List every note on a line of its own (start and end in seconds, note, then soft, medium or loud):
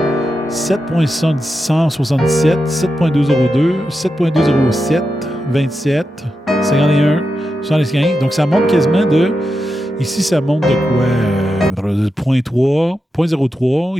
0.00 2.15 A#1 medium
0.00 2.15 D3 medium
0.00 2.16 A#3 medium
0.00 2.16 G4 medium
0.00 2.19 D5 medium
0.00 2.23 D#5 medium
2.18 4.33 D#2 medium
2.18 4.33 D#3 medium
2.18 4.34 A#3 medium
2.18 4.34 G4 medium
2.18 3.30 A#4 medium
3.29 4.37 C5 medium
4.36 6.44 F2 medium
4.36 6.45 G#3 medium
4.36 6.45 A#3 soft
4.36 6.45 F4 medium
4.36 6.48 D5 medium
6.47 8.50 G2 medium
6.47 8.51 G3 medium
6.47 8.51 A#3 medium
6.47 8.52 D#4 medium
6.47 8.04 D#5 loud
8.03 8.54 C5 medium
8.52 10.58 G2 medium
8.52 10.58 G3 medium
8.52 10.58 A#3 medium
8.52 10.59 D#4 medium
8.52 10.61 A#4 medium
10.62 11.59 D#2 medium
10.62 11.59 G3 medium
10.62 11.60 C4 medium
10.62 11.60 D#4 medium
10.62 11.62 C5 medium
11.60 11.70 D#2 medium
11.60 11.70 G3 medium
11.60 11.70 C4 medium
11.60 11.70 D#4 medium
11.60 11.70 D#5 medium